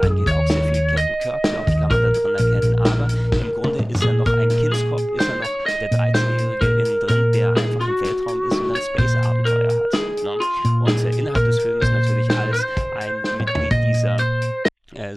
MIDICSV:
0, 0, Header, 1, 4, 480
1, 0, Start_track
1, 0, Key_signature, -5, "minor"
1, 0, Tempo, 472069
1, 1947, Time_signature, 5, 2, 24, 8
1, 14934, End_track
2, 0, Start_track
2, 0, Title_t, "Lead electric guitar"
2, 0, Program_c, 0, 29
2, 0, Note_on_c, 0, 70, 92
2, 112, Note_off_c, 0, 70, 0
2, 112, Note_on_c, 0, 68, 92
2, 279, Note_on_c, 0, 73, 108
2, 299, Note_off_c, 0, 68, 0
2, 988, Note_off_c, 0, 73, 0
2, 992, Note_on_c, 0, 75, 109
2, 1907, Note_off_c, 0, 75, 0
2, 1944, Note_on_c, 0, 70, 84
2, 3817, Note_off_c, 0, 70, 0
2, 4090, Note_on_c, 0, 68, 74
2, 4316, Note_off_c, 0, 68, 0
2, 4336, Note_on_c, 0, 70, 74
2, 4782, Note_off_c, 0, 70, 0
2, 4797, Note_on_c, 0, 68, 79
2, 5274, Note_on_c, 0, 72, 72
2, 5301, Note_off_c, 0, 68, 0
2, 5508, Note_off_c, 0, 72, 0
2, 5512, Note_on_c, 0, 73, 68
2, 5751, Note_off_c, 0, 73, 0
2, 5755, Note_on_c, 0, 75, 87
2, 6239, Note_off_c, 0, 75, 0
2, 6243, Note_on_c, 0, 72, 76
2, 6718, Note_on_c, 0, 70, 77
2, 6744, Note_off_c, 0, 72, 0
2, 7192, Note_off_c, 0, 70, 0
2, 7204, Note_on_c, 0, 70, 86
2, 7687, Note_off_c, 0, 70, 0
2, 7691, Note_on_c, 0, 68, 78
2, 7917, Note_off_c, 0, 68, 0
2, 7936, Note_on_c, 0, 66, 73
2, 8899, Note_on_c, 0, 73, 80
2, 8927, Note_off_c, 0, 66, 0
2, 9130, Note_off_c, 0, 73, 0
2, 9134, Note_on_c, 0, 72, 88
2, 9611, Note_on_c, 0, 70, 82
2, 9632, Note_off_c, 0, 72, 0
2, 10099, Note_off_c, 0, 70, 0
2, 10103, Note_on_c, 0, 68, 75
2, 10577, Note_on_c, 0, 65, 73
2, 10597, Note_off_c, 0, 68, 0
2, 11053, Note_on_c, 0, 68, 74
2, 11075, Note_off_c, 0, 65, 0
2, 11544, Note_off_c, 0, 68, 0
2, 11548, Note_on_c, 0, 70, 83
2, 12015, Note_on_c, 0, 72, 89
2, 12041, Note_off_c, 0, 70, 0
2, 12493, Note_off_c, 0, 72, 0
2, 12505, Note_on_c, 0, 72, 82
2, 12728, Note_off_c, 0, 72, 0
2, 12740, Note_on_c, 0, 72, 71
2, 13664, Note_off_c, 0, 72, 0
2, 13702, Note_on_c, 0, 73, 78
2, 13937, Note_off_c, 0, 73, 0
2, 13941, Note_on_c, 0, 75, 81
2, 14391, Note_off_c, 0, 75, 0
2, 14430, Note_on_c, 0, 72, 87
2, 14891, Note_off_c, 0, 72, 0
2, 14895, Note_on_c, 0, 75, 89
2, 14934, Note_off_c, 0, 75, 0
2, 14934, End_track
3, 0, Start_track
3, 0, Title_t, "Fingered electric bass"
3, 0, Program_c, 1, 33
3, 30, Note_on_c, 1, 42, 89
3, 228, Note_off_c, 1, 42, 0
3, 270, Note_on_c, 1, 39, 96
3, 1054, Note_off_c, 1, 39, 0
3, 1703, Note_on_c, 1, 39, 86
3, 1901, Note_off_c, 1, 39, 0
3, 1942, Note_on_c, 1, 34, 103
3, 2139, Note_off_c, 1, 34, 0
3, 2435, Note_on_c, 1, 34, 92
3, 2626, Note_off_c, 1, 34, 0
3, 2670, Note_on_c, 1, 34, 80
3, 3449, Note_off_c, 1, 34, 0
3, 4105, Note_on_c, 1, 46, 76
3, 4298, Note_off_c, 1, 46, 0
3, 4337, Note_on_c, 1, 46, 86
3, 5121, Note_off_c, 1, 46, 0
3, 6013, Note_on_c, 1, 46, 68
3, 6603, Note_off_c, 1, 46, 0
3, 6732, Note_on_c, 1, 46, 82
3, 6930, Note_off_c, 1, 46, 0
3, 7214, Note_on_c, 1, 46, 92
3, 8001, Note_off_c, 1, 46, 0
3, 9139, Note_on_c, 1, 46, 94
3, 9925, Note_off_c, 1, 46, 0
3, 10825, Note_on_c, 1, 46, 80
3, 11414, Note_off_c, 1, 46, 0
3, 11541, Note_on_c, 1, 46, 77
3, 11738, Note_off_c, 1, 46, 0
3, 12021, Note_on_c, 1, 46, 89
3, 12810, Note_off_c, 1, 46, 0
3, 13941, Note_on_c, 1, 46, 82
3, 14731, Note_off_c, 1, 46, 0
3, 14934, End_track
4, 0, Start_track
4, 0, Title_t, "Drums"
4, 29, Note_on_c, 9, 36, 93
4, 30, Note_on_c, 9, 42, 74
4, 131, Note_off_c, 9, 36, 0
4, 131, Note_off_c, 9, 42, 0
4, 267, Note_on_c, 9, 36, 62
4, 273, Note_on_c, 9, 42, 61
4, 369, Note_off_c, 9, 36, 0
4, 374, Note_off_c, 9, 42, 0
4, 507, Note_on_c, 9, 38, 95
4, 507, Note_on_c, 9, 42, 82
4, 609, Note_off_c, 9, 38, 0
4, 609, Note_off_c, 9, 42, 0
4, 750, Note_on_c, 9, 42, 60
4, 852, Note_off_c, 9, 42, 0
4, 988, Note_on_c, 9, 42, 75
4, 1089, Note_off_c, 9, 42, 0
4, 1231, Note_on_c, 9, 42, 57
4, 1333, Note_off_c, 9, 42, 0
4, 1465, Note_on_c, 9, 38, 112
4, 1465, Note_on_c, 9, 42, 78
4, 1567, Note_off_c, 9, 38, 0
4, 1567, Note_off_c, 9, 42, 0
4, 1701, Note_on_c, 9, 36, 74
4, 1708, Note_on_c, 9, 42, 54
4, 1803, Note_off_c, 9, 36, 0
4, 1810, Note_off_c, 9, 42, 0
4, 1940, Note_on_c, 9, 36, 97
4, 1942, Note_on_c, 9, 42, 73
4, 2041, Note_off_c, 9, 36, 0
4, 2044, Note_off_c, 9, 42, 0
4, 2178, Note_on_c, 9, 42, 59
4, 2279, Note_off_c, 9, 42, 0
4, 2417, Note_on_c, 9, 42, 79
4, 2519, Note_off_c, 9, 42, 0
4, 2664, Note_on_c, 9, 42, 62
4, 2766, Note_off_c, 9, 42, 0
4, 2900, Note_on_c, 9, 38, 107
4, 2900, Note_on_c, 9, 42, 76
4, 3002, Note_off_c, 9, 38, 0
4, 3002, Note_off_c, 9, 42, 0
4, 3141, Note_on_c, 9, 42, 68
4, 3243, Note_off_c, 9, 42, 0
4, 3375, Note_on_c, 9, 38, 59
4, 3378, Note_on_c, 9, 36, 99
4, 3477, Note_off_c, 9, 38, 0
4, 3479, Note_off_c, 9, 36, 0
4, 3700, Note_on_c, 9, 48, 81
4, 3802, Note_off_c, 9, 48, 0
4, 3852, Note_on_c, 9, 47, 70
4, 3954, Note_off_c, 9, 47, 0
4, 4012, Note_on_c, 9, 45, 90
4, 4113, Note_off_c, 9, 45, 0
4, 4329, Note_on_c, 9, 42, 61
4, 4333, Note_on_c, 9, 36, 79
4, 4431, Note_off_c, 9, 42, 0
4, 4434, Note_off_c, 9, 36, 0
4, 4573, Note_on_c, 9, 38, 30
4, 4573, Note_on_c, 9, 42, 51
4, 4675, Note_off_c, 9, 38, 0
4, 4675, Note_off_c, 9, 42, 0
4, 4816, Note_on_c, 9, 38, 29
4, 4816, Note_on_c, 9, 42, 61
4, 4918, Note_off_c, 9, 38, 0
4, 4918, Note_off_c, 9, 42, 0
4, 5059, Note_on_c, 9, 42, 51
4, 5161, Note_off_c, 9, 42, 0
4, 5291, Note_on_c, 9, 38, 93
4, 5291, Note_on_c, 9, 42, 66
4, 5392, Note_off_c, 9, 38, 0
4, 5392, Note_off_c, 9, 42, 0
4, 5534, Note_on_c, 9, 42, 52
4, 5636, Note_off_c, 9, 42, 0
4, 5778, Note_on_c, 9, 38, 28
4, 5778, Note_on_c, 9, 42, 63
4, 5879, Note_off_c, 9, 38, 0
4, 5879, Note_off_c, 9, 42, 0
4, 6016, Note_on_c, 9, 42, 57
4, 6118, Note_off_c, 9, 42, 0
4, 6249, Note_on_c, 9, 38, 92
4, 6249, Note_on_c, 9, 42, 69
4, 6351, Note_off_c, 9, 38, 0
4, 6351, Note_off_c, 9, 42, 0
4, 6491, Note_on_c, 9, 42, 55
4, 6593, Note_off_c, 9, 42, 0
4, 6727, Note_on_c, 9, 36, 85
4, 6728, Note_on_c, 9, 42, 75
4, 6829, Note_off_c, 9, 36, 0
4, 6829, Note_off_c, 9, 42, 0
4, 6967, Note_on_c, 9, 42, 59
4, 7069, Note_off_c, 9, 42, 0
4, 7204, Note_on_c, 9, 42, 71
4, 7306, Note_off_c, 9, 42, 0
4, 7453, Note_on_c, 9, 42, 54
4, 7555, Note_off_c, 9, 42, 0
4, 7695, Note_on_c, 9, 38, 98
4, 7695, Note_on_c, 9, 42, 74
4, 7796, Note_off_c, 9, 38, 0
4, 7796, Note_off_c, 9, 42, 0
4, 7938, Note_on_c, 9, 42, 53
4, 8040, Note_off_c, 9, 42, 0
4, 8180, Note_on_c, 9, 38, 30
4, 8180, Note_on_c, 9, 42, 69
4, 8281, Note_off_c, 9, 38, 0
4, 8281, Note_off_c, 9, 42, 0
4, 8420, Note_on_c, 9, 42, 52
4, 8521, Note_off_c, 9, 42, 0
4, 8658, Note_on_c, 9, 38, 100
4, 8658, Note_on_c, 9, 42, 65
4, 8759, Note_off_c, 9, 38, 0
4, 8759, Note_off_c, 9, 42, 0
4, 8901, Note_on_c, 9, 42, 50
4, 9002, Note_off_c, 9, 42, 0
4, 9135, Note_on_c, 9, 36, 90
4, 9136, Note_on_c, 9, 42, 61
4, 9237, Note_off_c, 9, 36, 0
4, 9237, Note_off_c, 9, 42, 0
4, 9380, Note_on_c, 9, 42, 55
4, 9482, Note_off_c, 9, 42, 0
4, 9622, Note_on_c, 9, 42, 66
4, 9724, Note_off_c, 9, 42, 0
4, 9859, Note_on_c, 9, 42, 55
4, 9961, Note_off_c, 9, 42, 0
4, 10101, Note_on_c, 9, 38, 95
4, 10101, Note_on_c, 9, 42, 73
4, 10203, Note_off_c, 9, 38, 0
4, 10203, Note_off_c, 9, 42, 0
4, 10344, Note_on_c, 9, 42, 60
4, 10445, Note_off_c, 9, 42, 0
4, 10590, Note_on_c, 9, 42, 69
4, 10691, Note_off_c, 9, 42, 0
4, 10825, Note_on_c, 9, 42, 57
4, 10927, Note_off_c, 9, 42, 0
4, 11063, Note_on_c, 9, 38, 95
4, 11063, Note_on_c, 9, 42, 75
4, 11164, Note_off_c, 9, 38, 0
4, 11164, Note_off_c, 9, 42, 0
4, 11308, Note_on_c, 9, 42, 57
4, 11409, Note_off_c, 9, 42, 0
4, 11542, Note_on_c, 9, 36, 90
4, 11546, Note_on_c, 9, 42, 73
4, 11644, Note_off_c, 9, 36, 0
4, 11648, Note_off_c, 9, 42, 0
4, 11789, Note_on_c, 9, 42, 53
4, 11891, Note_off_c, 9, 42, 0
4, 12023, Note_on_c, 9, 36, 88
4, 12025, Note_on_c, 9, 42, 64
4, 12125, Note_off_c, 9, 36, 0
4, 12127, Note_off_c, 9, 42, 0
4, 12266, Note_on_c, 9, 42, 58
4, 12368, Note_off_c, 9, 42, 0
4, 12506, Note_on_c, 9, 38, 100
4, 12506, Note_on_c, 9, 42, 74
4, 12607, Note_off_c, 9, 38, 0
4, 12607, Note_off_c, 9, 42, 0
4, 12751, Note_on_c, 9, 42, 57
4, 12852, Note_off_c, 9, 42, 0
4, 12983, Note_on_c, 9, 42, 67
4, 12984, Note_on_c, 9, 36, 84
4, 13085, Note_off_c, 9, 36, 0
4, 13085, Note_off_c, 9, 42, 0
4, 13228, Note_on_c, 9, 42, 52
4, 13330, Note_off_c, 9, 42, 0
4, 13464, Note_on_c, 9, 38, 46
4, 13566, Note_off_c, 9, 38, 0
4, 13622, Note_on_c, 9, 47, 55
4, 13724, Note_off_c, 9, 47, 0
4, 13779, Note_on_c, 9, 43, 87
4, 13881, Note_off_c, 9, 43, 0
4, 13936, Note_on_c, 9, 42, 65
4, 13940, Note_on_c, 9, 36, 89
4, 14038, Note_off_c, 9, 42, 0
4, 14042, Note_off_c, 9, 36, 0
4, 14175, Note_on_c, 9, 42, 53
4, 14277, Note_off_c, 9, 42, 0
4, 14417, Note_on_c, 9, 42, 61
4, 14518, Note_off_c, 9, 42, 0
4, 14658, Note_on_c, 9, 42, 56
4, 14760, Note_off_c, 9, 42, 0
4, 14900, Note_on_c, 9, 38, 96
4, 14900, Note_on_c, 9, 42, 74
4, 14934, Note_off_c, 9, 38, 0
4, 14934, Note_off_c, 9, 42, 0
4, 14934, End_track
0, 0, End_of_file